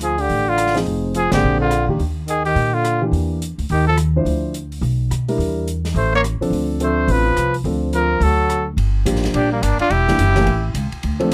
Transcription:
0.00 0.27 D2 medium
0.00 0.21 F3 medium
0.00 0.22 G#4 medium
0.00 closed hi-hat soft
0.18 0.47 D3 medium
0.18 0.50 G4 medium
0.18 open hi-hat soft
0.30 0.84 A1 medium
0.30 open hi-hat soft
0.47 0.76 D3 medium
0.47 0.77 F4 medium
0.58 cross-stick medium
0.58 closed hi-hat medium
0.67 snare soft
0.74 1.12 F3 medium
0.74 1.12 C4 medium
0.74 1.13 D#4 medium
0.74 1.13 G#4 medium
0.74 snare soft
0.74 open hi-hat soft
0.85 1.29 F1 medium
0.85 open hi-hat soft
1.15 1.32 F3 medium
1.15 1.32 G#4 medium
1.15 closed hi-hat soft
1.31 1.42 G#1 medium
1.31 1.69 D3 medium
1.31 1.59 D3 medium
1.31 1.69 A#3 medium
1.31 1.69 C4 medium
1.31 1.59 G4 medium
1.31 1.70 G#4 medium
1.31 snare medium
1.31 ride medium
1.43 1.86 A#1 medium
1.61 1.87 D3 medium
1.61 1.87 F4 medium
1.71 cross-stick medium
1.71 closed hi-hat soft
1.88 1.98 A#2 medium
1.88 1.99 D#3 medium
1.88 1.99 A#3 medium
1.88 1.99 D4 medium
1.88 1.99 G4 medium
1.99 2.53 D#2 medium
1.99 open hi-hat soft
2.28 2.44 D#3 medium
2.28 2.45 G#4 medium
2.28 closed hi-hat medium
2.45 2.76 D#3 medium
2.45 2.75 G4 medium
2.45 open hi-hat soft
2.55 3.10 A#2 medium
2.55 open hi-hat soft
2.74 3.02 D3 medium
2.74 3.02 F4 medium
2.84 cross-stick medium
2.84 closed hi-hat soft
3.01 3.39 E3 medium
3.01 3.39 A#3 soft
3.01 3.39 D4 medium
3.01 3.39 G4 medium
3.12 3.55 E2 medium
3.12 open hi-hat soft
3.42 closed hi-hat soft
3.58 3.69 D2 medium
3.58 open hi-hat soft
3.69 4.23 D#2 medium
3.69 3.87 D#3 medium
3.69 3.87 G4 medium
3.69 open hi-hat soft
3.87 3.98 F3 medium
3.87 3.97 A4 medium
3.97 cross-stick medium
3.97 closed hi-hat soft
4.16 4.53 F3 medium
4.16 4.53 D4 medium
4.16 4.53 E4 medium
4.16 4.53 C5 medium
4.25 4.79 D2 medium
4.25 open hi-hat soft
4.54 closed hi-hat soft
4.72 open hi-hat soft
4.81 5.08 B1 medium
4.81 open hi-hat soft
5.10 5.37 B2 medium
5.10 cross-stick medium
5.10 closed hi-hat soft
5.28 5.65 G3 medium
5.28 5.65 D4 medium
5.28 5.65 E4 medium
5.28 5.65 A#4 medium
5.28 open hi-hat soft
5.38 5.92 E2 medium
5.38 open hi-hat soft
5.68 closed hi-hat soft
5.85 snare soft
5.85 open hi-hat soft
5.94 6.37 A1 medium
5.94 6.12 A3 medium
5.94 6.13 C5 medium
5.94 open hi-hat soft
6.15 6.24 A#3 medium
6.15 6.21 C#5 medium
6.24 cross-stick medium
6.24 closed hi-hat soft
6.41 6.78 F3 medium
6.41 6.78 C4 medium
6.41 6.78 D4 medium
6.41 6.78 A4 medium
6.41 muted upright bass stroke soft
6.41 open hi-hat soft
6.50 7.05 D2 medium
6.50 open hi-hat soft
6.80 7.22 F3 medium
6.80 7.13 A3 medium
6.80 7.22 C4 medium
6.80 7.22 D4 medium
6.80 7.23 A4 medium
6.80 7.13 C5 medium
6.80 closed hi-hat soft
7.08 7.34 A1 medium
7.08 7.55 B4 medium
7.08 open hi-hat soft
7.12 7.56 F3 medium
7.36 7.63 C2 medium
7.36 cross-stick medium
7.36 closed hi-hat soft
7.54 open hi-hat soft
7.64 8.18 D2 medium
7.64 8.07 F3 medium
7.64 8.07 C4 soft
7.64 8.07 D4 soft
7.64 8.07 A4 medium
7.64 open hi-hat soft
7.93 8.25 F3 medium
7.93 8.24 A#4 medium
7.93 closed hi-hat medium
8.20 8.74 D2 medium
8.20 8.68 F#3 medium
8.20 8.67 A4 medium
8.20 open hi-hat soft
8.50 cross-stick medium
8.50 closed hi-hat soft
8.77 9.04 G1 medium
8.77 ride medium
9.05 9.33 A1 medium
9.05 9.48 F3 medium
9.05 9.48 G3 medium
9.05 9.48 A#3 medium
9.05 9.48 D4 medium
9.05 9.48 G4 medium
9.05 hi-hat pedal medium
9.05 ride medium
9.16 snare soft
9.24 snare soft
9.24 ride soft
9.34 9.61 A#1 medium
9.34 9.51 D4 medium
9.34 9.51 G4 medium
9.34 ride medium
9.52 9.65 G3 soft
9.52 9.64 A#3 medium
9.62 9.78 G1 medium
9.62 9.80 A#3 medium
9.62 9.80 D4 medium
9.62 hi-hat pedal soft
9.62 ride medium
9.79 9.94 D4 medium
9.79 9.92 F4 medium
9.79 muted upright bass stroke soft
9.79 ride soft
9.90 10.18 E1 medium
9.90 10.76 E4 medium
9.90 10.75 G4 medium
9.90 ride soft
10.08 10.18 E3 medium
10.08 10.18 G3 medium
10.08 10.17 A#3 medium
10.08 10.18 D4 medium
10.08 10.18 G4 medium
10.08 snare soft
10.18 10.46 F#1 medium
10.18 hi-hat pedal medium
10.18 ride medium
10.36 10.45 E3 medium
10.36 10.46 A3 medium
10.36 10.46 A#3 medium
10.36 10.46 C#4 medium
10.36 10.46 G4 medium
10.36 snare soft
10.36 ride soft
10.47 10.74 A1 medium
10.47 ride soft
10.74 10.91 C#2 medium
10.74 hi-hat pedal medium
10.74 ride medium
10.92 muted upright bass stroke soft
10.92 ride soft
11.03 11.31 D2 medium
11.03 ride medium
11.20 11.30 F3 medium
11.20 11.30 A3 medium
11.20 11.30 C4 medium
11.20 11.30 D4 medium
11.20 11.30 A4 medium
11.20 ride soft

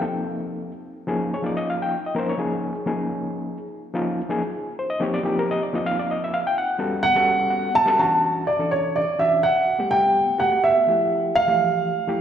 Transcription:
0.00 0.71 F3 medium
0.00 0.71 A#3 medium
0.00 0.71 C4 medium
0.00 0.71 D#4 medium
0.00 0.71 A4 medium
1.07 1.34 F3 medium
1.07 1.34 A#3 medium
1.07 1.34 C#4 medium
1.07 1.34 D#4 medium
1.07 1.35 G#4 medium
1.34 1.44 C#5 medium
1.43 1.96 F3 medium
1.43 1.96 A#3 medium
1.43 1.96 C#4 medium
1.43 1.96 D#4 medium
1.43 1.97 F4 medium
1.43 1.57 D5 medium
1.57 1.68 D#5 loud
1.70 1.80 F5 medium
1.82 2.04 G5 loud
2.06 2.16 D#5 medium
2.15 2.33 F3 medium
2.15 2.33 A#3 medium
2.15 2.33 C#4 medium
2.15 2.33 D#4 medium
2.15 2.33 A#4 medium
2.15 2.29 C5 medium
2.29 3.67 C#5 medium
2.38 2.74 F3 medium
2.38 2.74 A#3 medium
2.38 2.74 C#4 medium
2.38 2.74 D#4 medium
2.38 2.74 G#4 medium
2.86 3.56 F3 medium
2.86 3.57 A#3 medium
2.86 3.57 C#4 medium
2.86 3.57 D#4 medium
2.86 3.57 G#4 medium
3.94 4.20 F3 medium
3.94 4.20 A#3 medium
3.94 4.20 C#4 medium
3.94 4.21 D#4 medium
3.94 4.21 F4 loud
4.29 4.41 F3 medium
4.29 4.42 A#3 medium
4.29 4.42 C#4 medium
4.29 4.42 D#4 medium
4.29 4.42 G#4 loud
4.79 4.90 C5 medium
4.90 5.01 D#5 loud
5.00 5.18 F3 medium
5.00 5.18 A#3 medium
5.00 5.18 C4 medium
5.00 5.19 D#4 medium
5.00 5.19 G4 medium
5.00 5.14 C#5 medium
5.14 5.25 D5 loud
5.23 5.59 F3 medium
5.23 5.59 A#3 medium
5.23 5.60 C4 medium
5.23 5.60 D#4 medium
5.23 5.60 G4 medium
5.28 5.38 F4 medium
5.39 5.49 A#4 loud
5.51 5.61 D#5 loud
5.63 5.73 D5 medium
5.73 6.43 F3 medium
5.73 6.43 A#3 medium
5.73 6.43 C4 medium
5.73 6.43 D#4 medium
5.73 6.44 F4 medium
5.73 5.86 D#5 medium
5.86 5.97 F5 loud
5.99 6.09 D5 loud
6.11 6.21 D#5 medium
6.24 6.34 E5 medium
6.34 6.45 F5 loud
6.47 6.57 G5 loud
6.58 7.49 F#5 loud
6.79 7.06 G3 medium
6.79 7.06 B3 medium
6.79 7.06 C#4 medium
6.79 7.06 F#4 medium
6.79 7.06 A4 medium
7.03 7.71 F#5 loud
7.15 7.68 G3 medium
7.15 7.69 B3 medium
7.15 7.69 C#4 medium
7.15 7.69 F#4 medium
7.15 7.69 A4 loud
7.50 7.73 F#5 medium
7.75 7.97 E5 medium
7.75 7.98 A5 loud
7.86 7.99 G3 loud
7.86 7.99 B3 medium
7.86 7.98 C#4 medium
7.86 7.99 F#4 medium
7.86 8.00 A4 loud
7.99 8.43 E3 medium
7.99 8.43 C#4 medium
7.99 8.43 D4 medium
7.99 8.44 F#4 medium
7.99 8.49 A5 medium
8.47 8.72 D5 medium
8.59 9.03 E3 medium
8.59 9.04 C#4 medium
8.59 9.04 D4 medium
8.59 9.04 A4 medium
8.71 8.96 C#5 medium
8.96 9.20 D5 medium
9.19 9.43 E3 medium
9.19 9.43 C#4 medium
9.19 9.44 D4 medium
9.19 9.44 F#4 medium
9.19 9.44 E5 medium
9.43 9.93 F#5 medium
9.78 10.23 G3 medium
9.78 10.23 A3 medium
9.78 10.24 B3 medium
9.78 10.24 G4 medium
9.91 10.41 G5 medium
10.38 10.75 A3 medium
10.38 10.75 B3 medium
10.38 10.74 F#4 medium
10.38 10.75 G4 medium
10.38 10.64 F#5 medium
10.64 11.38 E5 medium
10.87 11.32 F3 medium
10.87 11.32 A3 medium
10.87 11.32 E4 medium
10.87 11.32 G4 medium
11.35 12.20 F5 loud
11.47 11.92 E3 medium
11.47 11.92 F3 medium
11.47 11.92 A3 medium
11.47 11.92 G4 medium
12.07 12.20 F3 medium
12.07 12.20 A3 medium
12.07 12.20 E4 medium
12.07 12.20 G4 medium

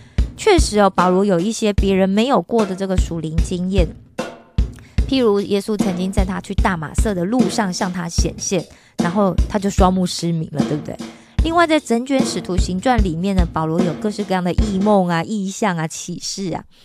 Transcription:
0.18 kick medium
0.18 closed hi-hat medium
0.58 kick medium
0.58 closed hi-hat medium
0.98 cross-stick medium
0.98 closed hi-hat medium
1.38 cross-stick soft
1.38 closed hi-hat medium
1.78 kick medium
1.78 closed hi-hat medium
2.18 closed hi-hat medium
2.58 cross-stick medium
2.58 closed hi-hat medium
2.98 kick medium
2.98 closed hi-hat medium
3.38 kick medium
3.38 closed hi-hat medium
3.78 kick medium
3.78 closed hi-hat soft
4.18 cross-stick medium
4.18 closed hi-hat medium
4.58 kick medium
4.58 cross-stick soft
4.58 closed hi-hat medium
4.98 kick medium
4.98 closed hi-hat medium
5.18 closed hi-hat soft
5.38 closed hi-hat medium
5.79 snare medium
5.79 closed hi-hat medium
6.18 kick medium
6.18 closed hi-hat medium
6.58 kick medium
6.58 closed hi-hat medium
6.98 kick medium
6.98 closed hi-hat medium
7.39 snare medium
7.39 closed hi-hat medium
7.79 snare soft
7.79 closed hi-hat medium
8.18 kick medium
8.18 closed hi-hat medium
8.38 closed hi-hat soft
8.58 closed hi-hat medium
8.98 snare medium
8.98 closed hi-hat medium
9.38 kick medium
9.38 closed hi-hat medium
9.59 closed hi-hat soft
9.78 kick medium
9.78 closed hi-hat medium
10.18 closed hi-hat medium
10.59 snare loud
10.59 closed hi-hat medium
10.99 snare soft
10.99 closed hi-hat medium
11.39 kick medium
11.39 closed hi-hat medium
11.58 closed hi-hat soft
11.78 closed hi-hat medium
12.18 snare medium
12.18 closed hi-hat medium
12.58 kick medium
12.58 closed hi-hat medium
12.78 closed hi-hat soft
12.98 kick medium
12.98 closed hi-hat medium
13.38 kick medium
13.38 closed hi-hat medium
13.78 snare loud
13.78 closed hi-hat medium
14.19 snare soft
14.19 closed hi-hat medium
14.58 kick loud
14.58 snare soft
14.80 snare soft

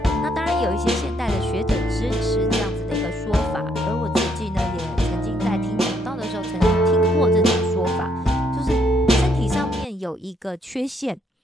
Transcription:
0.04 0.85 D2 medium
0.04 1.65 D2 loud
0.04 kick medium
0.04 snare soft
0.46 3.29 F4 medium
0.46 snare soft
0.87 muted steel-string acoustic guitar stroke medium
0.87 snare medium
1.28 2.49 A2 medium
1.28 kick medium
1.28 snare soft
1.69 3.29 A1 medium
1.69 2.90 D4 medium
1.69 kick medium
1.69 snare soft
2.10 3.28 A3 medium
2.10 snare soft
2.50 muted steel-string acoustic guitar stroke medium
2.50 snare medium
2.91 3.28 D4 medium
2.91 snare soft
3.33 4.15 D#2 medium
3.33 4.94 D#2 loud
3.33 kick medium
3.33 snare soft
3.75 6.57 A#4 medium
3.75 snare soft
4.15 muted steel-string acoustic guitar stroke medium
4.15 snare loud
4.57 5.79 A#2 medium
4.57 kick medium
4.57 snare soft
4.77 snare soft
4.98 6.58 A#1 medium
4.98 6.20 D#4 medium
4.98 kick medium
4.98 snare soft
5.39 6.62 G3 medium
5.39 snare soft
5.79 muted steel-string acoustic guitar stroke medium
5.79 snare medium
6.21 6.57 D#4 medium
6.21 snare soft
6.42 snare soft
6.60 7.43 F2 medium
6.60 8.22 F2 loud
6.60 8.21 F3 medium
6.60 8.21 A3 medium
6.60 7.02 A4 medium
6.60 kick loud
6.60 snare soft
7.03 8.21 A4 medium
7.03 snare soft
7.44 muted steel-string acoustic guitar stroke medium
7.44 snare medium
7.85 8.21 C3 medium
7.85 snare soft
8.26 8.65 C2 medium
8.26 9.07 C3 medium
8.26 kick medium
8.26 snare soft
8.67 9.04 B1 medium
8.67 9.85 A4 medium
8.67 snare soft
9.08 9.46 C2 medium
9.08 muted steel-string acoustic guitar stroke medium
9.08 snare medium
9.50 9.85 D2 medium
9.50 9.85 G2 medium
9.50 snare soft
9.71 snare soft

